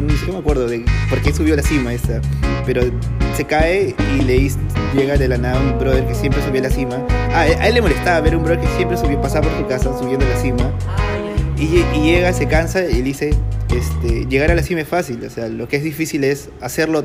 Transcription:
Already playing: A#1
0.08 G#3 C#4 F4 G#4, kick, closed hi-hat
0.31 closed hi-hat
0.48 kick, closed hi-hat
0.68 G#2 D#3, closed hi-hat
0.87 G#1 G#3 B3 D#4 G#4, kick, open hi-hat
1.08 G#2 D#3 B3 D#4 G#4
1.25 D#2, kick, cross-stick, closed hi-hat
1.47 G#2 D#3, closed hi-hat
1.64 B1 G#3 B3 D#4 G#4, kick, open hi-hat
2.04 C#2, kick, closed hi-hat
2.23 C#3, closed hi-hat
2.42 B1 G#3 C#4 F4 G#4, kick, closed hi-hat
2.63 C#3, closed hi-hat
2.82 A#1, kick, cross-stick, closed hi-hat
3.02 C#3, closed hi-hat
3.20 G#3 C#4 F4 G#4, kick, closed hi-hat
3.60 kick, snare
3.81 G#2 D#3
3.98 G#1 G#3 B3 D#4 G#4, snare
4.20 G#2 D#3, snare
4.37 F#1, kick
4.58 G#2 D#3
4.75 G#3 B3 D#4 G#4, floor tom
4.96 muted clean electric guitar stroke, snare
5.15 C#2, kick, closed hi-hat
5.35 closed hi-hat
5.53 B1 A#3 C#4 F4 G#4, kick, cross-stick, closed hi-hat
5.93 A#1, kick, cross-stick, closed hi-hat
6.14 G#3, closed hi-hat
6.31 G#3 C#4 F4 G#4, kick, closed hi-hat
6.71 B3, kick, closed hi-hat
6.91 closed hi-hat
7.09 G#1 B3 D#4 G#4, kick, closed hi-hat
7.30 B3 D#4 G#4
7.47 D#2, kick, cross-stick, closed hi-hat
7.69 closed hi-hat
7.86 B1 B3 D#4 G#4, kick, closed hi-hat
8.26 C#2, kick, closed hi-hat
8.46 closed hi-hat
8.65 B1 A#3 C#4 F4 G#4, kick, closed hi-hat
9.04 A#1, kick, cross-stick, closed hi-hat
9.24 G#3, closed hi-hat
9.42 G#3 C#4 F4 G#4, kick, closed hi-hat
9.82 B3, kick, closed hi-hat
10.02 closed hi-hat
10.20 G#1 B3 D#4 G#4, kick, closed hi-hat
10.40 closed hi-hat
10.58 F#1, kick, cross-stick, closed hi-hat
10.80 closed hi-hat
10.97 G#3 B3 D#4 G#4, kick, closed hi-hat
11.19 muted clean electric guitar stroke
11.37 C#2, kick, closed hi-hat
11.57 closed hi-hat
11.76 B1 B3 C#4 F4 G#4, kick, closed hi-hat
11.97 closed hi-hat
12.15 A#1, kick, cross-stick, closed hi-hat
12.36 closed hi-hat
12.54 kick, closed hi-hat
12.76 closed hi-hat
12.93 kick, closed hi-hat
13.13 closed hi-hat
13.32 G#1, kick, closed hi-hat
13.52 closed hi-hat
13.69 D#2, kick, cross-stick, closed hi-hat
13.90 closed hi-hat
14.08 B1, kick, closed hi-hat
14.48 C#2, kick, closed hi-hat

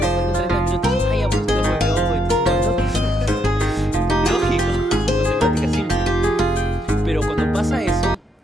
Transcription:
Already playing: C4 G#4
0.02 F1 F3 C5, shaker
0.34 F4, shaker
0.49 F1 F3 F4
0.67 shaker
0.83 C2 C4 C5
0.99 G#1, shaker
1.31 G#2 F5, shaker
1.48 G#1 G#4 D#5
1.55 shaker
1.64 D#3, shaker
1.80 G#1 F5, shaker
1.96 F1 F3, shaker
2.05 shaker
2.29 F4 A#4, shaker
2.46 F1 F3 F4 C5
2.62 shaker
2.78 G1 C4, shaker
2.94 G#1 D#5, shaker
3.11 shaker
3.20 shaker
3.27 G#2 C5, shaker
3.36 shaker
3.44 G#1 G#4
3.60 D#3, shaker
3.77 G1
3.93 F1 F3, shaker
4.10 D#4 G4
4.26 F4 G#4, shaker
4.42 F1 F4
4.58 F4 G4, shaker
4.91 G#1 G#2 G#4, shaker
5.00 shaker
5.08 C5
5.24 G#4, shaker
5.40 D#2 D#3 A#4, shaker
5.56 G#4, shaker
5.73 G#4 F5
5.90 F1 F3 G4, shaker
6.06 F4 G4
6.23 G#4, shaker
6.39 F1 F4 G#4
6.56 G5, shaker
6.72 shaker
6.88 G#1 G#2, shaker
6.97 shaker
7.22 G#4, shaker
7.37 D#2 D#3, shaker
7.55 shaker
7.71 F5
7.87 F1 F3, shaker
7.95 shaker
8.03 D#4 G4

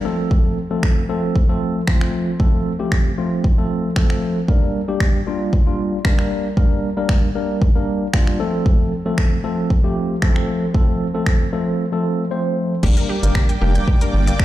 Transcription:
0.05 F3 A3 C4 A4
0.31 kick
0.71 F3 A3 C4 A4
0.83 finger snap, kick
1.09 F3 A3 C4 A4
1.36 kick
1.49 F3 A3 C4 A4
1.87 F3 A3 C4 F4, finger snap, kick
2.01 finger snap
2.40 F3 A3 C4 A4, kick
2.79 F3 A3 C4 G4
2.92 finger snap, kick
3.18 F3 A3 C4 F4
3.44 kick
3.58 F3 A3 C4 A4
3.96 F3 A3 C4 A4, finger snap, kick
4.10 finger snap
4.48 G3 A#3 D4 A#4, kick
4.88 G3 A#3 D4 G4
5.00 finger snap, kick
5.26 G3 A#3 D4 F4
5.53 kick
5.66 G3 A#3 D4 F4
6.05 G3 A#3 D4 A#4, finger snap, kick
6.19 finger snap
6.57 G3 A#3 D4 A#4, kick
6.97 G3 A#3 D4 A#4
7.09 finger snap, kick
7.35 G3 A#3 D4 A#4
7.62 kick
7.75 G3 A#3 D4 A#4
8.13 G3 A#3 D4 F4, finger snap, kick
8.27 finger snap
8.39 F3 A3 C4 A4
8.66 kick
9.05 F3 A3 C4 A4
9.18 finger snap, kick
9.44 F3 A3 C4 A4
9.70 kick
9.84 F3 A3 C4 G4
10.22 F3 A3 C4 A4, finger snap, kick
10.36 finger snap
10.74 F3 A3 C4 A4, kick
11.14 F3 A3 C4 A4
11.26 finger snap, kick
11.52 F3 A3 C4 A4
11.92 F3 A3 C4 A4
12.31 F3 A3 C4 C5
12.83 G1 G3 A#3 D4 G4 A#4 D5 G5 D6, kick, crash
12.97 A#4, closed hi-hat
13.09 G4
13.23 G1 G3 A#3 D4 A#4, closed hi-hat
13.35 G4, finger snap, kick
13.49 G5, closed hi-hat
13.61 F1 G3 A#3 D4 G4 A#4
13.75 G6, closed hi-hat
13.88 G4, kick
14.01 G3 A#3 D4 A#4, closed hi-hat
14.14 G1
14.27 D5, closed hi-hat
14.39 G3 A#3 D4 G4 A#4, finger snap, kick

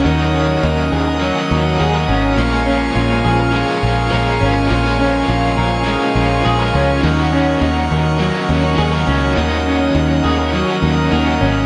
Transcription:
Already playing: F#3 C#4 D#4 A#4 D#5 F#5
0.03 D#2 D#3 A#3 D#6
0.08 C#4 F#4
0.34 C#4
0.63 D#2 D#4
0.92 D#2 G#4
1.07 A#4
1.19 D#3 F#3 A#3 C#4
1.25 F#4
1.51 D#2 D#4
1.78 D#2 D#3 A#3 C#4 G#4
1.84 F#4
1.94 A#4
2.08 G#1 C#4
2.35 A#1 A#2 F3 F5 G#5 C#6
2.40 G#3 C#4 F4
2.66 C#4
2.95 A#1 F4
3.25 A#1 G#4
3.39 A#4
3.52 F3 G#3 C#4
3.57 F4
3.82 A#1 F4
4.09 A#1 F3 G#3 C#4 A#4
4.15 F4
4.41 G#1 C#4
4.67 A#1 A#2 F3
4.71 G#3 C#4 F4
4.99 C#4
5.28 A#1 F4
5.57 A#1 A#4
5.84 F3 G#3 C#4
5.89 F4
6.15 A#1 F4
6.42 A#1 F3 G#3 C#4 G#4
6.48 F4
6.59 A#4
6.74 C#2 C#4
7.00 D#2 D#3 A#3 A#4 D#5 F#5
7.06 C#4 F#4
7.32 C#4
7.61 D#2 D#4
7.90 D#2 A#4
8.17 D#3 F#3 A#3 C#4
8.23 F#4
8.49 D#2 C#4
8.63 D#4
8.76 D#2 D#3 A#3 C#4 G#4
8.82 F#4
8.92 A#4
9.07 C#2 C#4
9.35 D#2 D#3 A#3 C#4 F#4 D#6
9.66 C#4
9.95 D#2 D#4
10.22 D#2 C#4 F#4 G#4
10.28 A#3
10.38 A#4
10.52 D#3 F#3 A#3
10.56 C#4 F#4
10.82 D#2 D#4
11.11 D#2 D#3 A#3 C#4 A#4
11.16 F#4
11.41 G#1 C#4

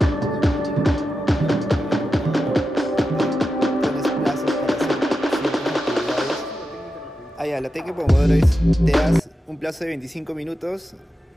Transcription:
Already playing: G3 D4 A4 D5
0.01 kick, snare, closed hi-hat
0.22 closed hi-hat, low conga
0.43 kick, snare, closed hi-hat
0.65 closed hi-hat
0.76 high conga, low conga
0.86 kick, snare, closed hi-hat
0.98 closed hi-hat
1.28 C4 G4 D5, kick, snare, closed hi-hat, riser
1.40 high conga
1.50 snare, closed hi-hat, low conga
1.62 closed hi-hat
1.71 kick, snare, closed hi-hat
1.92 snare, closed hi-hat, low conga
2.13 kick, snare, closed hi-hat
2.25 high conga
2.35 snare, closed hi-hat
2.47 C5, low conga
2.56 kick, snare, closed hi-hat
2.77 snare, open hi-hat
2.99 kick, snare, closed hi-hat
3.10 high conga
3.19 snare, closed hi-hat, low conga
3.32 closed hi-hat
3.41 kick, snare, closed hi-hat
3.53 G4
3.62 snare, closed hi-hat, low conga
3.84 kick, snare, closed hi-hat
4.05 snare, closed hi-hat
4.17 high conga, low conga
4.26 kick, snare, closed hi-hat
4.48 snare, open hi-hat
4.69 D4 A4 E5, kick, snare, closed hi-hat
4.81 snare, high conga
4.90 snare, closed hi-hat, low conga
5.02 snare, closed hi-hat
5.11 kick, snare, closed hi-hat
5.23 snare
5.32 snare, closed hi-hat, low conga
5.45 snare
5.54 kick, snare, closed hi-hat
5.66 snare, high conga
5.75 snare, closed hi-hat
5.87 snare, low conga
5.97 kick, snare, closed hi-hat
6.09 snare
6.18 snare, open hi-hat
6.30 snare
7.79 high tom
7.88 mid tom
8.00 mid tom
8.09 A1 A3 E4 C5, kick, closed hi-hat, crash, impact
8.43 kick
8.52 closed hi-hat
8.73 A1, closed hi-hat
8.94 A1, snare, clap, closed hi-hat
9.06 closed hi-hat
9.16 finger snap

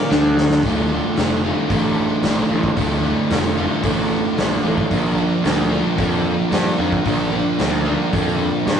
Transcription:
0.10 D2 D3 D4, snare
0.38 snare
0.51 snare
0.63 D1 D2 A2 D3 A3, kick, open hi-hat
0.67 F4
0.89 A3 F4
0.94 D3
1.16 F1 A2 D3 A3, snare, open hi-hat
1.21 F4
1.44 A3 F4
1.48 D3
1.69 A1 D2 A2 D3 A3, kick, open hi-hat
1.74 F4
2.23 A#1 A2 D3 A3, snare, open hi-hat
2.27 F4
2.49 A1 A3 F4
2.53 D3
2.64 kick
2.75 D1 D2 A2 D3 A3, kick, open hi-hat
2.80 F4
3.02 A3 F4
3.06 D3
3.28 F1 A2 D3 A3, snare, open hi-hat
3.33 F4
3.55 A3 F4
3.60 D3
3.82 A1 D2 A2 D3 A3 F4, kick, open hi-hat
4.35 A#1 A2 D3 A3, snare, open hi-hat
4.40 F4
4.63 A1 A3 F4
4.67 D3
4.78 kick
4.89 A#1 A#2 F3 A#3 D4 F4, kick, open hi-hat
4.94 A#4
5.15 D4 F4 A#4
5.20 A#3
5.42 D2 A#3 D4 F4, open hi-hat
5.46 A#4, snare
5.69 D4 F4 A#4
5.73 A#3
5.96 F2 A#2 F3 A#3 D4, kick, open hi-hat
6.00 F4 A#4
6.50 G2 A#3 D4 F4, snare, open hi-hat
6.55 A#4
6.78 F2 D4 F4 A#4
6.82 A#3
6.92 kick
7.03 A#1 A#2 F3 A#3 D4 F4, kick, open hi-hat
7.08 A#4
7.30 D4 F4 A#4
7.35 A#3
7.58 D2 A#3 D4 F4 A#4, snare, open hi-hat
7.86 D4 F4 A#4
7.90 A#3
8.12 F2 A#2 F3 A#3 D4 F4 A#4, kick, open hi-hat
8.65 G2 A#3 D4 F4, snare, open hi-hat
8.70 A#4

